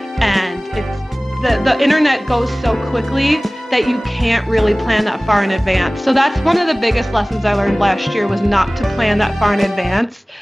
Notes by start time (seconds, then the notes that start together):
Already playing: C4 D4 F4 G4 A4 G5
0.17 F1 C4 F4 G4 C5, kick
0.34 muted clean electric guitar stroke, snare, closed hi-hat
0.56 muted clean electric guitar stroke, muted fingered electric bass stroke
0.72 G1 C4 F4 G4 D5, closed hi-hat
0.95 muted clean electric guitar stroke
1.11 C2 C5 C6, muted clean electric guitar stroke, closed hi-hat
1.33 muted clean electric guitar stroke
1.48 A1 C4 D4 F4 G4 C5, kick, closed hi-hat
1.71 C4 F4 G4 D5
1.88 muted clean electric guitar stroke, snare, closed hi-hat
2.10 muted clean electric guitar stroke
2.27 C#2, open hi-hat
2.48 C4 F4 G4 C5, snare
2.65 D2 A3 C4 D4 E4 F4 G4 B4 C5 B5, kick, closed hi-hat
2.74 A4
2.87 muted clean electric guitar stroke
3.04 muted clean electric guitar stroke, closed hi-hat
3.27 A3 D4 F4 C5
3.43 snare, closed hi-hat
3.65 muted clean electric guitar stroke
3.81 A3 D4 F4 C5, muted fingered electric bass stroke, closed hi-hat
4.04 B1, muted clean electric guitar stroke, closed hi-hat
4.20 A4 A5, muted clean electric guitar stroke, kick, closed hi-hat
4.57 A3 C4 D4 E4 F4 G#4 C5, kick, closed hi-hat
4.66 A4
4.80 muted clean electric guitar stroke
4.97 muted clean electric guitar stroke, snare, closed hi-hat
5.19 A1, muted clean electric guitar stroke
5.35 A3 D4 F4 C5, open hi-hat
5.57 F#1, muted clean electric guitar stroke, kick
5.73 G1 B3 C4 D4 F4 G4 A4 C5 G5, kick, closed hi-hat
5.80 C4
5.96 muted clean electric guitar stroke
6.13 muted clean electric guitar stroke, muted fingered electric bass stroke, closed hi-hat
6.35 G2 C4 F4 G4 C5, kick
6.52 muted clean electric guitar stroke, snare, closed hi-hat
6.74 muted clean electric guitar stroke, muted fingered electric bass stroke
6.90 G1 C4 F4 G4 D5, kick, closed hi-hat
7.13 muted clean electric guitar stroke
7.29 C2 F4 F5, muted clean electric guitar stroke, snare
7.51 muted clean electric guitar stroke, snare
7.61 A#4
7.67 A1 C4 D4 F4 G4 B4 C5, high tom
7.90 C4 F4 G4 D5
8.05 F4 C5, muted clean electric guitar stroke, mid tom
8.28 muted clean electric guitar stroke, mid tom
8.45 D#1, floor tom
8.67 C4 F4 G4 C5, floor tom
8.83 E1 B2 G3 D4 E4 G4 B4 D5 G5, kick, crash
9.06 muted clean electric guitar stroke
9.22 muted clean electric guitar stroke, closed hi-hat
9.44 G3 D4 E4 B4
9.60 G4 D5, muted clean electric guitar stroke, muted fingered electric bass stroke, snare, clap, closed hi-hat
9.83 B1, muted clean electric guitar stroke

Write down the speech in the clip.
And it's the, the internet goes so quickly that you can't really plan that far in advance. So that's one of the biggest lessons I learned last year was not to plan that far in advance